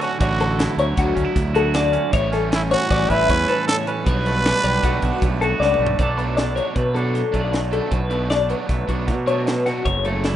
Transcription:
Already playing: D3 F#3 A3 D4 E4 F#4
0.01 C#4 F#4 A4, closed hi-hat
0.19 A1 D3 F#3 A3 D4 F#4 C#5, kick, closed hi-hat
0.40 A4, closed hi-hat
0.59 E4, snare, closed hi-hat
0.77 D2 F#3 C#5, closed hi-hat
0.96 D2 D3 F#3 A3 D4 F#4, kick, closed hi-hat
1.15 D2 C#4, kick, closed hi-hat
1.25 E4
1.36 D2, kick, snare, closed hi-hat
1.54 F#4 A4, closed hi-hat
1.74 D3 D5, snare, closed hi-hat
1.92 C#4, closed hi-hat
2.11 A1 A2 E3 G3 C#4 C#5, kick, closed hi-hat
2.16 E4
2.32 C#4 A4, snare, closed hi-hat
2.51 C#4 E4, snare, closed hi-hat
2.69 E3 F#4 C#5, snare, closed hi-hat
2.89 A1 A2 E3 G3 C#4 D5, kick, closed hi-hat
2.93 E4
3.09 A1 E4 B4 E5, kick, closed hi-hat
3.29 E2 C#4 C#5, kick, closed hi-hat
3.48 A4 B4, closed hi-hat
3.68 A2 A4 C#5, snare, closed hi-hat
3.87 C#4 A4 B4, closed hi-hat
4.05 B1 B2 G3 B3 C#5, kick, closed hi-hat
4.09 D4
4.26 A3 B4, closed hi-hat
4.45 D4, snare, closed hi-hat
4.64 B1 G3 D5, closed hi-hat
4.82 B1 B2 G3 A3 B3 D4 F#4, kick, closed hi-hat
5.02 B1 D4, kick, closed hi-hat
5.22 B1 A3, kick, closed hi-hat
5.41 F#4 A4, closed hi-hat
5.60 C#2 B2 D5, snare
5.74 mid tom
5.79 B1 A3
5.87 floor tom
5.98 B1 B2 F#3 A3 D4 D5, kick, closed hi-hat
6.03 A4
6.17 B2 F#3 A3 B3 D4 B4, closed hi-hat
6.37 D4 D5, snare, closed hi-hat
6.56 B2 F#3 B3 D4 C#5, closed hi-hat
6.76 B2 A3 B4, kick, closed hi-hat
6.95 B2 F#3 B3 D4 A4, closed hi-hat
7.15 F#3, snare, closed hi-hat
7.32 B1 B2 F#3 A3 B3 D4 D5, kick, closed hi-hat
7.52 B2, snare, closed hi-hat
7.72 B2 F#3 A3 B3 D4 A4, closed hi-hat
7.91 B1 B2 B4, kick, closed hi-hat
8.10 B2 F#3 A3 B3 D4, closed hi-hat
8.30 D4 D5, snare, closed hi-hat
8.49 B2 F#3 B3 D4 B4, closed hi-hat
8.69 B1 A3, kick, snare, closed hi-hat
8.88 B1 B2 F#3 B3 D4 F#4, kick, closed hi-hat
9.07 B2 F#3, kick, snare, closed hi-hat
9.27 B2 F#3 A3 B3 D4 C#5, closed hi-hat
9.46 B2 B4, snare, closed hi-hat
9.66 B2 F#3 A3 B3 D4 F#4, snare, closed hi-hat
9.85 F#1 F#2 C#5, kick, closed hi-hat
10.05 C#3 F#3 A3 C#4 A4, closed hi-hat
10.24 E4 D5, snare, closed hi-hat

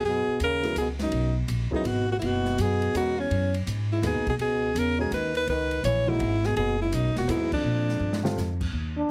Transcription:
0.03 F#2 B2 G#4
0.27 muted upright bass stroke
0.39 D#2 C#3, hi-hat pedal, ride
0.44 A#4
0.63 F#3 B3 E4 G#4, snare, ride
0.75 C#2 B2 G#4, hi-hat pedal, ride
0.99 F#2 D#4, snare, ride
1.12 B1, ride
1.48 A#1, hi-hat pedal, ride
1.71 F#2 F#3 B3 E4 G#4, kick
1.75 D#4
1.84 G#1 B2 F#4, ride
2.09 A#2 F#4
2.16 G#2 E4
2.21 F#1 B2, ride
2.26 F#4
2.45 snare
2.58 F#2 B2 G#4, hi-hat pedal, ride
2.82 ride
2.93 E2 B2 G#3 C#4 F#4 A#4, hi-hat pedal, ride
3.19 E2 C#4
3.30 F#2, ride
3.54 ride
3.66 G#2, hi-hat pedal, ride
3.91 G#2 E4
4.02 D#2 B2 A#3 D#4 G#4 B4, snare, hi-hat pedal, ride
4.06 G#4
4.14 C#2
4.26 B1 B2 G#4, kick, ride
4.38 C#2 B2 G#4, ride
4.75 E2 C#3, hi-hat pedal, ride
4.79 A#4
4.98 B2 G#3 C#4 F#4 G#4 A#4
5.11 D#2 D#3 B4, hi-hat pedal, ride
5.35 D#3 B4, ride
5.47 C#2 D#3 B4, ride
5.71 ride
5.83 A#1 E3 C#5, hi-hat pedal, ride
6.07 G#2 E3 A#3 D#4 E4 F#4
6.19 G#1, ride
6.44 B2 G#4, snare
6.56 F#1 B2 G#4, ride
6.80 G#2 E4
6.92 B1 F#2 D#4, hi-hat pedal, ride
7.04 F#1
7.15 E1 A#2 F#4, snare, ride
7.28 D#2 G#2 F#3 B3 E4 G#4, hi-hat pedal, ride
7.52 F2 D4, kick, crash
7.63 A#2
7.89 snare
7.99 G2
8.13 snare
8.23 D3 G3 C4 F4, snare
8.37 F2, snare, hi-hat pedal
8.61 kick, crash
8.72 D#2
8.97 D4

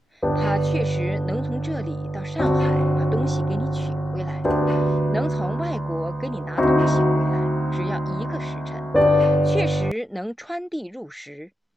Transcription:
0.23 G1 B3 D4 G4
2.39 G1 C4 D4 F#4
4.45 D2 B3 D4 G4
6.58 D2 C4 D#4 F#4
8.94 G1 B3 D4 G4 D5

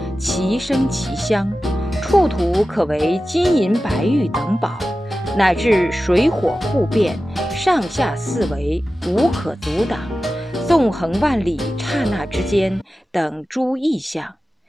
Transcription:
Already playing: C2 C5
0.26 G1 F3 A#3 D#4 G4 C#5, brush sweep, snare
0.71 B1 F3 A#3 D#4 G4, snare, hi-hat pedal
1.02 F5, snare
1.17 A#1, snare
1.22 D#5
1.51 C5
1.62 C2 F3 A#3 D#4 G4, brush sweep, snare
1.92 D#5, kick, ride
2.08 C#2 F3 A#3 D#4 G4, hi-hat pedal
2.38 snare
2.53 D#2, snare
2.98 F2 F#4 C5 D#5 F#5, brush sweep, snare
3.44 C3 F#3 A3 C4 D#4 A4 C5 D#5, snare, hi-hat pedal
3.73 C#4 C#5, snare
3.89 A2 F#3 A3 C4 D#4 A4 C5 D#5, snare
4.34 A#2 C5 F5 G#5 C6, brush sweep, snare
4.79 G#2 G#4 C#5 F5 G#5, snare, hi-hat pedal
5.10 G4 G5, snare
5.24 C#2 G#4 C#5 F5 G#5, snare
5.55 E3 G#3 A#3 D#4
5.69 C2 A#4 D#5 E5 A#5, brush sweep, snare
6.15 A#1 G#4 D#5 E5 G#5, snare
6.30 G#1
6.46 E1 F#4 F#5
6.61 G#1 G#4 D#5 E5 G#5, snare, hi-hat pedal
6.90 C3 F3 A#3 D#4, snare
7.06 F1, brush sweep, snare
7.35 G4 C5 D#5 G5, snare, ride
7.50 G1, hi-hat pedal
7.81 snare
7.95 A#1 G#4 D#5 F5 G#5, snare
8.26 E3 G3 A#3 C4
8.41 C2, brush sweep, snare
8.86 E2
9.01 snare
9.16 E3 G3 A#3 C4, snare
9.31 G2, snare, hi-hat pedal
9.62 kick, crash
9.77 C2 C3 F3 A#3 D#4, brush sweep, snare
10.09 A#3 D#4 G4 A#4
10.22 A#1 D#4 A#4 C5 D#5, snare, hi-hat pedal
10.53 C3 F3 A#3 D4 F4 G4 A#4 D5, snare
10.68 G1 C4 D#4 G4 C5, snare
11.13 F1 A3 D#4 F4 A4, brush sweep, snare
11.58 A1 C4 G4 A4 C5, snare, hi-hat pedal
11.88 F4 C5 D5 F5, snare
12.01 G1 D#4 A4 C5 D#5, snare
12.33 G3 C4 D4 F4 A4 A#4 D5, kick, ride
12.49 A#1, brush sweep

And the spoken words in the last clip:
其声其香。处土可为金银白玉等宝，乃至水火互变，上下四维无可阻挡，纵横万里刹那之间等诸异象。